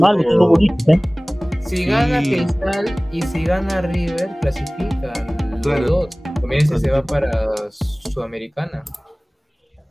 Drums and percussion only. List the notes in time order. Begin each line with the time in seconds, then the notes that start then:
0.55 kick
0.80 closed hi-hat
0.93 high conga, claves
1.04 kick
1.28 closed hi-hat
1.41 high conga
1.52 kick, claves
1.76 closed hi-hat
2.01 kick
2.14 high conga, claves
2.25 closed hi-hat
2.38 high conga
2.49 kick
2.73 closed hi-hat, claves
2.97 kick
3.21 closed hi-hat
3.35 high conga, claves
3.46 kick
3.70 closed hi-hat
3.94 kick, claves
4.18 closed hi-hat
4.42 kick
4.56 claves
4.67 closed hi-hat
4.80 high conga
4.91 kick
5.15 closed hi-hat, claves
5.28 high conga
5.39 kick
5.63 closed hi-hat
5.77 claves
5.88 kick
6.01 high conga
6.12 closed hi-hat
6.25 high conga
6.36 kick
6.60 closed hi-hat
6.84 kick
7.09 closed hi-hat
7.33 kick
7.57 closed hi-hat
7.81 kick
8.05 closed hi-hat